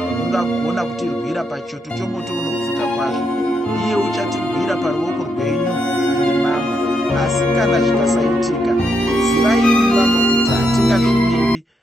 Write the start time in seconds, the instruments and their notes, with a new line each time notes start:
Already playing: grand piano F2 A3 D#4 F4, cello C4, violin F5
0.09 grand piano A#2, cello A#3, viola A#4, violin C#5
0.99 grand piano A#3 C#4 F4
1.90 grand piano A#2, viola C#4, violin F4 F5
2.20 grand piano A#3 C#4 F4, violin A#5
2.50 grand piano A#3 C#4 F4
2.79 grand piano A#3 C#4 F4, cello F4, violin G#5
3.08 grand piano A#3 C#4 F4, violin F#5
3.37 grand piano A#3 C#4 F4
3.65 grand piano A2, viola D#4, cello A4, violin F5
3.93 grand piano C4 D#4 F4, cello A4
4.23 grand piano C4 D#4 F4, cello F4
4.52 grand piano C4 D#4 F4, cello A4
4.80 grand piano C4 D#4 F4, cello F4
5.08 grand piano C4 D#4 F4, cello F#4
5.37 grand piano A#2, viola C#4, cello F4, violin F4 C#5
5.66 grand piano A#3 C#4 F4, violin F#5
5.96 grand piano A#3 C#4 F4
6.23 grand piano A#3 C#4 F4, violin F5
6.52 grand piano A#3 C#4 F4, violin D#5
6.81 grand piano A#3 C#4 F4
7.09 grand piano C#2, viola A#3, cello A#4, violin C#5
7.37 grand piano A#3 C#4 F4
7.66 grand piano A#3 C#4 F4
7.94 grand piano A#3 C#4 F4, cello G#4
8.23 grand piano A#3 C#4 F4, cello F#4
8.51 grand piano A#3 C#4 F4, cello F4
8.78 grand piano A#1, viola A#3, violin G4 A#5, cello G4
9.07 grand piano A#3 C#4 G4, violin C#6
9.36 grand piano A#3 C#4 G4
9.64 grand piano A#3 C#4 G4, violin D#6
9.91 grand piano A#3 C#4 G4, violin F4 F6
10.20 grand piano A#3 C#4 G4
10.48 grand piano C2, viola A#3, violin E4 E6, cello E4
10.76 grand piano A#3 E4 G4
11.04 grand piano A#3 E4 G4, violin C6
11.33 grand piano A#3 E4 G4, viola A#3, violin E4 C6, cello G4